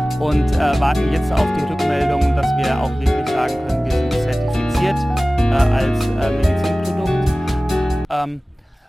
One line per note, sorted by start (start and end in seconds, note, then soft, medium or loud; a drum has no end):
0.00 0.28 B1 medium
0.00 0.51 B2 medium
0.00 0.29 A3 medium
0.00 0.29 D4 medium
0.00 0.30 F#4 medium
0.00 0.49 F#4 loud
0.00 0.70 F#5 medium
0.10 closed hi-hat soft
0.31 0.52 B1 medium
0.31 0.92 G#3 soft
0.31 0.92 D4 medium
0.31 0.92 F#4 medium
0.31 kick soft
0.31 closed hi-hat soft
0.52 0.72 E2 medium
0.52 1.35 E3 medium
0.52 1.33 F#4 medium
0.52 kick medium
0.52 closed hi-hat soft
0.73 1.33 B1 medium
0.73 1.33 E5 soft
0.73 cross-stick medium
0.73 closed hi-hat soft
0.95 1.34 G#3 medium
0.95 1.34 D4 medium
0.95 1.34 F#4 medium
0.95 closed hi-hat soft
1.16 kick soft
1.16 closed hi-hat soft
1.37 1.96 F#2 medium
1.37 2.19 F#3 medium
1.37 1.64 A#3 medium
1.37 2.74 F4 loud
1.37 1.65 F4 medium
1.37 1.65 G#4 medium
1.37 1.81 G#5 medium
1.37 kick medium
1.37 cross-stick medium
1.37 closed hi-hat soft
1.58 closed hi-hat soft
1.79 2.36 A#3 soft
1.79 2.36 F4 medium
1.79 2.37 G#4 medium
1.79 2.00 F5 medium
1.79 cross-stick medium
1.79 closed hi-hat soft
2.00 2.20 C#2 medium
2.00 2.40 F5 medium
2.00 kick soft
2.00 closed hi-hat soft
2.21 2.41 C#2 medium
2.21 3.04 C#3 medium
2.21 kick medium
2.21 closed hi-hat soft
2.43 3.02 C#2 medium
2.43 3.05 F#5 loud
2.43 closed hi-hat soft
2.63 2.92 A#3 soft
2.63 2.92 F4 soft
2.63 2.92 G#4 medium
2.63 cross-stick medium
2.63 closed hi-hat soft
2.85 kick soft
2.85 closed hi-hat soft
3.06 3.65 D#2 medium
3.06 3.88 D#3 medium
3.06 3.18 C#4 medium
3.06 3.92 D#4 medium
3.06 3.18 F#4 medium
3.06 3.19 G#4 medium
3.06 3.26 F#5 medium
3.06 kick medium
3.06 closed hi-hat soft
3.27 3.89 C#4 medium
3.27 3.89 F#4 medium
3.27 3.89 G#4 medium
3.27 3.71 F5 medium
3.27 cross-stick medium
3.27 closed hi-hat soft
3.48 4.07 C5 soft
3.48 closed hi-hat soft
3.69 3.89 A#1 medium
3.69 4.28 E5 medium
3.69 kick soft
3.69 closed hi-hat soft
3.90 4.10 D2 loud
3.90 4.72 D3 medium
3.90 4.08 C4 medium
3.90 4.54 E4 medium
3.90 4.08 F#4 medium
3.90 4.09 B4 medium
3.90 kick medium
3.90 closed hi-hat soft
4.11 4.71 A1 medium
4.11 4.50 C4 medium
4.11 4.50 F#4 medium
4.11 4.51 B4 medium
4.11 cross-stick medium
4.11 closed hi-hat soft
4.32 4.72 D5 soft
4.32 closed hi-hat soft
4.48 5.05 G#5 soft
4.53 5.13 A#3 medium
4.53 5.14 D#4 medium
4.53 5.14 F4 medium
4.53 kick soft
4.53 closed hi-hat soft
4.74 5.34 C#2 medium
4.74 5.56 C#3 medium
4.74 6.45 F4 loud
4.74 5.12 G#5 loud
4.74 kick medium
4.74 cross-stick medium
4.74 closed hi-hat soft
4.74 shaker medium
4.96 closed hi-hat soft
4.96 shaker soft
5.10 5.17 F#5 medium
5.17 5.61 F5 medium
5.17 cross-stick medium
5.17 closed hi-hat soft
5.17 shaker medium
5.38 5.57 G#1 medium
5.38 5.76 A#3 medium
5.38 5.77 D#4 medium
5.38 5.77 F4 medium
5.38 kick soft
5.38 closed hi-hat soft
5.38 shaker soft
5.59 5.78 G#1 loud
5.59 6.21 G#3 medium
5.59 5.99 D#5 medium
5.59 kick medium
5.59 closed hi-hat soft
5.59 shaker medium
5.80 6.39 G#1 medium
5.80 6.19 A#3 medium
5.80 6.19 D#4 medium
5.80 6.19 F4 medium
5.80 closed hi-hat soft
5.80 shaker soft
6.01 cross-stick medium
6.01 closed hi-hat soft
6.01 shaker medium
6.22 7.03 G#3 medium
6.22 7.03 D#4 medium
6.22 7.03 G4 medium
6.22 6.43 C#5 medium
6.22 kick soft
6.22 closed hi-hat soft
6.22 shaker soft
6.43 7.02 F2 medium
6.43 7.25 F3 medium
6.43 7.29 G4 loud
6.43 6.62 D#5 medium
6.43 kick medium
6.43 closed hi-hat soft
6.43 shaker medium
6.64 7.23 D#5 medium
6.64 7.23 G5 soft
6.64 cross-stick medium
6.64 closed hi-hat soft
6.64 shaker soft
6.85 closed hi-hat soft
6.85 shaker medium
7.06 7.26 C2 medium
7.06 7.66 G#3 medium
7.06 7.66 D4 medium
7.06 7.66 F#4 medium
7.06 kick soft
7.06 closed hi-hat soft
7.06 shaker soft
7.26 7.46 E2 medium
7.26 8.05 E3 medium
7.26 8.05 G#4 loud
7.26 kick medium
7.26 closed hi-hat soft
7.26 shaker medium
7.48 8.05 B1 medium
7.48 cross-stick medium
7.48 closed hi-hat soft
7.48 shaker soft
7.69 8.05 G#3 medium
7.69 8.05 D4 medium
7.69 8.05 F#4 medium
7.69 closed hi-hat soft
7.69 shaker medium
7.90 8.05 F#5 soft
7.90 kick soft
7.90 closed hi-hat soft
7.90 shaker soft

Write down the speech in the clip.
und äh, warten jetzt auf die Rückmeldung, dass wir auch wirklich sagen können, wir sind zertifiziert äh, als äh, Medizinprodukt. Ähm,